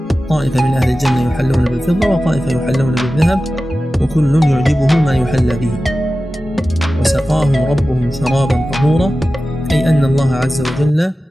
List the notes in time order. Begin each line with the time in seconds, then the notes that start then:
0.10 E1 E3 G#3 B3 E4 B4 D#5, kick, closed hi-hat
0.58 G#5, closed hi-hat
0.82 E1 F#5, kick, cross-stick, closed hi-hat
1.06 G#5, clap, closed hi-hat
1.30 E1
1.54 E1, kick, closed hi-hat
1.66 cross-stick
2.02 E1 E4 C#5 E5, closed hi-hat
2.50 closed hi-hat
2.74 cross-stick, closed hi-hat
2.98 clap, closed hi-hat
3.22 E1 G#5, kick
3.46 closed hi-hat
3.58 cross-stick
3.70 B2
3.94 E1 C#3 F#3 A3 F#4 A4, kick, closed hi-hat
4.42 F#5, closed hi-hat
4.65 E1 E5, kick, cross-stick, closed hi-hat
4.90 F#5, clap, closed hi-hat
5.14 E1
5.38 E1, kick, closed hi-hat
5.50 cross-stick
5.86 E1 E3 C#4 G#4 D#5, closed hi-hat
6.34 closed hi-hat
6.58 E2, kick, cross-stick, closed hi-hat
6.64 closed hi-hat
6.70 closed hi-hat
6.76 closed hi-hat
6.82 clap, closed hi-hat
7.05 G#1 C#5, kick
7.18 cross-stick
7.30 closed hi-hat
7.42 cross-stick
7.54 E5
7.78 E1 B2 G#3 B3 E4 D#6, kick, closed hi-hat
8.26 G#5, closed hi-hat
8.50 E1 F#5, kick, cross-stick, closed hi-hat
8.74 G#5, clap, closed hi-hat
8.98 E1
9.22 E1, kick, closed hi-hat
9.34 cross-stick
9.70 E1 E5, closed hi-hat
10.18 closed hi-hat
10.42 cross-stick, closed hi-hat
10.66 clap, closed hi-hat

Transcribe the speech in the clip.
طائفة من أهل الجنة يحلون بالفضة وطائفة يحلون بالذهب وكل يعجبه ما يحلى به وسقاهم ربهم شرابا طهورا أي أن الله عز وجل